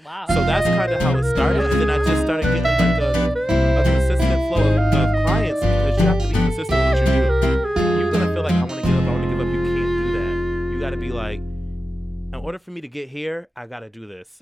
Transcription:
0.29 upright bass F1, steel-string acoustic guitar F3 G#3 C4 D#4 F4 G#4 C5, clarinet F5
0.53 clarinet D#5
0.65 upright bass A#1, steel-string acoustic guitar F3 G#3 C4 D#4 F4 G#4 C5
0.87 clarinet C5
1.00 upright bass C2, steel-string acoustic guitar F3 G#3 C4 D#4 F4 G#4 C5
1.14 clarinet G#4
1.23 clarinet A#4
1.35 upright bass C#2, steel-string acoustic guitar C#3 G#3 C4 C#4 F4 G#4
1.59 clarinet G#4
1.71 steel-string acoustic guitar C#3 G#3 C4 F4 G#4
2.06 steel-string acoustic guitar C#3 G#3 C4 D#4 F4 G#4
2.43 upright bass B1, steel-string acoustic guitar B2 F3 B3 D4 G4 B4, clarinet B4
2.65 clarinet E5
2.79 steel-string acoustic guitar B2 F3 B3 D4 G4 B4
3.00 clarinet D5
3.14 steel-string acoustic guitar B2 F3 B3 D4 G4 B4
3.35 clarinet C5
3.49 upright bass C2, steel-string acoustic guitar C3 G3 A#3 E4 G4
3.85 steel-string acoustic guitar C3 G3 A#3 E4 G4
4.21 steel-string acoustic guitar C3 G3 A#3 E4 G4
4.56 upright bass G#1, steel-string acoustic guitar D#3 G3 C4 D#4 G#4, clarinet C5
4.78 clarinet F5
4.92 steel-string acoustic guitar D#3 G3 C4 D#4 G#4
5.13 clarinet D#5
5.27 steel-string acoustic guitar D#3 G3 C4 D#4 G#4
5.49 clarinet D5
5.62 upright bass G1, steel-string acoustic guitar D3 F3 B3 D4 F4 G4
5.98 steel-string acoustic guitar D3 F3 B3 D4 G4
6.20 steel-string acoustic guitar F4
6.33 steel-string acoustic guitar D3 F3 B3 D4 G4 A4
6.69 upright bass C2, steel-string acoustic guitar C3 G3 C4 E4 G4, clarinet E5
6.93 clarinet C5
7.06 steel-string acoustic guitar C3 G3 C4 E4 G4
7.29 clarinet A#4
7.43 steel-string acoustic guitar C3 G3 C4 E4 G4
7.65 clarinet G#4
7.76 upright bass F2, steel-string acoustic guitar F3 G#3 C4 D#4 F4 G#4 C5
8.14 steel-string acoustic guitar F3 G#3 C4 D#4 F4 G#4 C5
8.49 steel-string acoustic guitar F3 G#3 C4 D#4 F4 G#4 C5
8.69 steel-string acoustic guitar D#4
8.83 upright bass F1, steel-string acoustic guitar F3 G#3 C4 D#4 F4 G#4 C5, clarinet F4

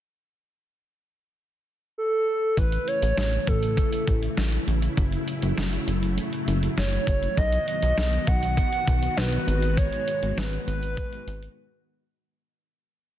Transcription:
1.98 soft synth lead A4
2.57 analog synth bass A1, string machine C#3 E3 A3 E4, soft synth lead B4, kick, closed hi-hat
2.72 closed hi-hat
2.88 soft synth lead C#5, closed hi-hat
3.02 analog synth bass A1, closed hi-hat
3.17 analog synth bass A1, snare, closed hi-hat
3.33 closed hi-hat
3.47 analog synth bass A1, soft synth lead A4, kick, closed hi-hat
3.63 closed hi-hat
3.77 kick, closed hi-hat
3.93 closed hi-hat
4.08 analog synth bass A1, kick, closed hi-hat
4.23 closed hi-hat
4.37 analog synth bass A1, snare, closed hi-hat
4.52 closed hi-hat
4.67 analog synth bass A1, closed hi-hat
4.82 closed hi-hat
4.97 analog synth bass F#1, string machine F#3 A3, kick, closed hi-hat
5.12 closed hi-hat
5.28 closed hi-hat
5.42 analog synth bass F#1, closed hi-hat
5.57 analog synth bass F#1, snare, closed hi-hat
5.73 closed hi-hat
5.87 analog synth bass F#1, closed hi-hat
6.03 closed hi-hat
6.18 closed hi-hat
6.33 closed hi-hat
6.48 analog synth bass F#1, closed hi-hat
6.63 closed hi-hat
6.78 analog synth bass F#1, soft synth lead C#5, snare, closed hi-hat
6.93 closed hi-hat
7.07 analog synth bass F#1, kick, closed hi-hat
7.23 closed hi-hat
7.37 analog synth bass B1, string machine D#3 B3 F#4, soft synth lead D#5, kick, closed hi-hat
7.53 closed hi-hat
7.67 soft synth lead D#5, closed hi-hat
7.83 analog synth bass B1, closed hi-hat
7.98 analog synth bass B1, snare, closed hi-hat
8.13 closed hi-hat
8.27 analog synth bass B1, soft synth lead F#5, kick, closed hi-hat
8.43 closed hi-hat
8.57 kick, closed hi-hat
8.72 closed hi-hat
8.88 analog synth bass B1, kick, closed hi-hat
9.03 closed hi-hat
9.17 analog synth bass B1, soft synth lead B4, snare, closed hi-hat
9.33 closed hi-hat
9.47 analog synth bass G#1, string machine G#3, closed hi-hat
9.63 closed hi-hat
9.77 soft synth lead C#5, kick, closed hi-hat
9.92 closed hi-hat
10.08 closed hi-hat
10.22 analog synth bass G#1, closed hi-hat
10.37 analog synth bass G#1, soft synth lead B4, snare, closed hi-hat
10.53 closed hi-hat
10.67 analog synth bass G#1, soft synth lead B4, closed hi-hat
10.83 closed hi-hat
10.97 kick, closed hi-hat
11.12 closed hi-hat
11.27 analog synth bass G#1, closed hi-hat
11.42 closed hi-hat

